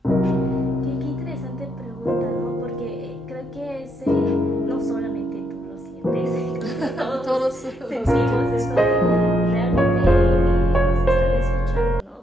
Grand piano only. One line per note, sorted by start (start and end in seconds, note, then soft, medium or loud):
0.05 4.05 C2 soft
0.05 4.05 C3 soft
0.05 4.06 F#3 soft
0.09 4.07 D#4 soft
0.09 4.07 A#4 soft
2.05 4.04 D#3 soft
2.05 4.05 A#3 soft
2.05 4.05 F4 soft
2.05 4.06 C5 soft
4.06 8.05 F#2 soft
4.06 8.05 C#3 soft
4.06 8.06 G#3 soft
4.06 8.05 E4 soft
4.06 8.06 A#4 soft
6.04 8.05 E3 soft
6.04 8.05 A#3 soft
6.04 8.06 F#4 soft
6.04 8.06 C5 soft
8.07 9.73 C#4 soft
8.07 9.74 F4 soft
8.07 8.71 A#4 medium
8.76 9.10 G#4 medium
8.76 10.05 C5 medium
8.76 9.79 D#5 medium
9.01 12.00 F3 soft
9.01 9.71 A#3 soft
9.09 12.00 D#4 soft
9.09 10.05 G#4 soft
9.73 12.00 A#3 soft
9.73 12.00 C#4 soft
9.73 10.05 F4 soft
9.78 10.08 C#5 medium
10.07 12.00 F4 medium
10.07 12.00 G#4 medium
10.07 10.71 C5 medium
10.75 11.04 C#5 medium
11.07 11.71 C5 medium
11.76 12.00 A#4 medium